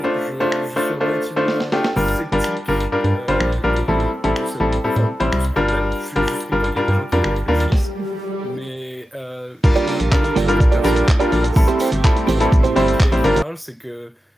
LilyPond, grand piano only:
\new Staff \with { instrumentName = "Grand piano" } { \time 4/4 \key g \dorian \tempo 4 = 125 <a d' f' c''>8 r16 <a d' f' c''>8 r16 <a d' f' c''>16 r16 <a d' f' c''>8 r16 <a d' f' c''>8 r16 <a d' f' g'>16 r16 | <g d' f' bes'>8 r16 <g d' f' bes'>8 r16 <g d' f' bes'>16 r16 <g d' f' bes'>8 r16 <g d' f' c''>8 r16 <g d' f' bes'>16 r16 | <g c' e' a'>8 r16 <g c' e' a'>8 r16 <g c' e' a'>16 r16 <g c' e' a'>8 r16 <g c' e' c''>8 r16 <g d' f' bes'>8~ | <g d' f' bes'>8 r16 <g d' f' bes'>8 r16 <g d' f' bes'>16 r16 <g d' f' bes'>8 r16 <g d' f' bes'>8 r16 <g d' f' bes'>16 r16 |
r1 | <g d' f' bes'>8 r8 <g d' f' bes'>8 r16 <g d' f' bes'>8 r16 <g d' f' bes'>8 r16 <g d' f' bes'>8 r16 | <g c' e' a'>8 r8 <g c' e' a'>8 r16 <g c' e' a'>8 r16 <g c' e' c''>8 r16 <g c' e' c''>16 <g d' f' bes'>8 | }